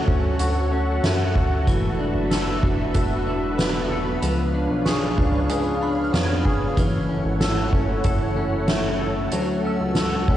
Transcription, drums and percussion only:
0.08 kick
0.39 closed hi-hat
1.04 snare, closed hi-hat
1.35 kick
1.67 kick, closed hi-hat
2.31 snare, closed hi-hat
2.63 kick
2.94 kick, closed hi-hat
3.59 snare, closed hi-hat
4.22 closed hi-hat
4.86 snare, closed hi-hat
5.18 kick
5.49 closed hi-hat
6.14 snare, closed hi-hat
6.45 kick
6.77 kick, closed hi-hat
7.41 snare, closed hi-hat
7.73 kick
8.04 kick, closed hi-hat
8.68 snare, closed hi-hat
9.32 closed hi-hat
9.95 snare, closed hi-hat
10.28 kick

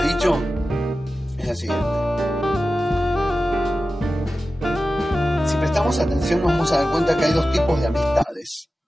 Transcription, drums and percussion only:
0.20 open hi-hat
0.32 snare, closed hi-hat
0.57 kick, open hi-hat
0.70 kick, open hi-hat
1.06 open hi-hat
1.43 closed hi-hat
1.67 open hi-hat
1.80 kick, open hi-hat
2.17 closed hi-hat
2.54 closed hi-hat
2.79 open hi-hat
2.91 kick, open hi-hat
3.28 open hi-hat
3.65 closed hi-hat
3.89 open hi-hat
4.01 kick, open hi-hat
4.25 snare
4.38 closed hi-hat
4.62 open hi-hat
4.75 closed hi-hat
4.99 snare, open hi-hat
5.11 kick, open hi-hat
5.48 closed hi-hat
5.72 open hi-hat
5.85 open hi-hat
6.08 kick
6.21 kick, snare, open hi-hat
6.45 kick
6.58 closed hi-hat
6.82 open hi-hat
6.95 closed hi-hat
7.18 snare, ride
7.68 open hi-hat
8.05 closed hi-hat

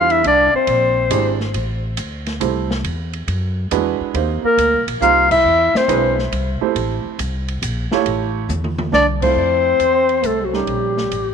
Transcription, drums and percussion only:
0.10 ride
0.24 ride
0.67 ride
1.10 hi-hat pedal, ride
1.40 snare
1.54 ride
1.97 hi-hat pedal, ride
2.26 snare, ride
2.41 hi-hat pedal, ride
2.71 snare
2.84 ride
3.13 ride
3.28 ride
3.71 hi-hat pedal, ride
4.15 ride
4.58 hi-hat pedal, ride
4.88 ride
5.02 hi-hat pedal
5.31 kick, crash
5.75 snare
5.89 hi-hat pedal, ride
6.19 snare
6.32 ride
6.76 ride
7.19 hi-hat pedal, ride
7.48 ride
7.62 hi-hat pedal, ride
7.92 snare
8.06 ride
8.49 hi-hat pedal, mid tom
8.64 mid tom
8.78 mid tom
8.93 snare
9.22 kick, crash
9.80 hi-hat pedal, ride
10.09 ride
10.23 hi-hat pedal, ride
10.53 snare
10.67 ride
10.97 snare
11.11 hi-hat pedal, ride

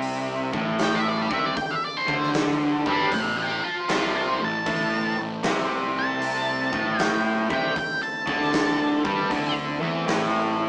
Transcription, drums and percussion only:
0.02 open hi-hat
0.53 kick
0.78 snare, open hi-hat
1.31 kick
1.57 kick, open hi-hat
2.08 kick
2.23 snare
2.34 snare, open hi-hat
2.86 kick
3.12 kick, open hi-hat
3.89 snare, open hi-hat
4.66 kick, open hi-hat
5.43 snare, open hi-hat
6.22 open hi-hat
6.73 kick
6.99 snare, open hi-hat
7.50 kick
7.76 kick, open hi-hat
8.27 kick
8.41 snare
8.53 snare, open hi-hat
9.05 kick
9.31 kick, open hi-hat
10.08 snare, open hi-hat

